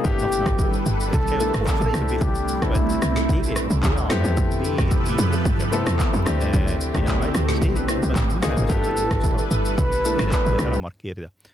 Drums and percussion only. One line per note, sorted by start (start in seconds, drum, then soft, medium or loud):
0.05 kick loud
0.05 shaker medium
0.19 shaker medium
0.32 shaker medium
0.46 kick medium
0.46 cross-stick medium
0.46 shaker soft
0.59 kick loud
0.59 shaker medium
0.73 shaker medium
0.86 shaker medium
1.00 shaker medium
1.13 kick loud
1.13 shaker medium
1.27 shaker medium
1.40 shaker loud
1.54 cross-stick loud
1.54 shaker medium
1.67 kick medium
1.67 clap medium
1.67 shaker medium
1.81 shaker soft
1.94 cross-stick medium
1.94 shaker medium
2.08 shaker soft
2.21 kick loud
2.21 shaker medium
2.35 shaker medium
2.48 shaker medium
2.62 kick medium
2.62 cross-stick medium
2.62 shaker soft
2.75 kick loud
2.75 shaker medium
2.89 shaker medium
3.02 cross-stick medium
3.02 shaker medium
3.16 snare medium
3.16 shaker medium
3.29 kick loud
3.29 shaker medium
3.43 shaker medium
3.56 cross-stick medium
3.56 shaker loud
3.70 shaker medium
3.83 kick medium
3.83 clap medium
3.83 shaker medium
3.97 shaker soft
4.10 cross-stick medium
4.10 snare medium
4.10 shaker loud
4.24 shaker soft
4.37 kick loud
4.37 shaker medium
4.51 shaker medium
4.64 shaker medium
4.78 kick medium
4.78 cross-stick medium
4.78 shaker soft
4.91 kick loud
4.91 shaker medium
5.06 shaker medium
5.18 shaker medium
5.33 shaker soft
5.45 kick loud
5.45 shaker medium
5.60 shaker medium
5.73 shaker loud
5.87 cross-stick loud
5.87 shaker medium
5.99 kick loud
5.99 clap medium
5.99 shaker medium
6.14 shaker soft
6.26 cross-stick medium
6.26 shaker loud
6.41 shaker soft
6.53 kick loud
6.53 shaker medium
6.68 shaker medium
6.81 shaker medium
6.95 kick medium
6.95 cross-stick medium
6.95 shaker soft
7.07 kick loud
7.07 clap loud
7.07 shaker medium
7.22 shaker medium
7.35 cross-stick medium
7.35 shaker medium
7.49 snare medium
7.49 shaker medium
7.62 kick loud
7.62 shaker medium
7.76 shaker medium
7.88 cross-stick medium
7.88 shaker loud
8.03 shaker medium
8.16 kick medium
8.16 clap medium
8.16 shaker medium
8.30 shaker soft
8.43 cross-stick medium
8.43 snare medium
8.43 shaker loud
8.57 shaker soft
8.70 kick loud
8.70 shaker medium
8.84 shaker medium
8.97 shaker medium
9.11 kick medium
9.11 cross-stick medium
9.11 shaker soft
9.24 kick loud
9.24 shaker medium
9.38 shaker medium
9.51 shaker medium
9.65 shaker soft
9.78 kick loud
9.78 shaker medium
9.92 shaker medium
10.05 shaker loud
10.19 cross-stick loud
10.19 shaker medium
10.32 kick medium
10.32 clap medium
10.32 shaker medium
10.46 shaker soft
10.59 cross-stick medium
10.59 shaker medium
10.73 shaker soft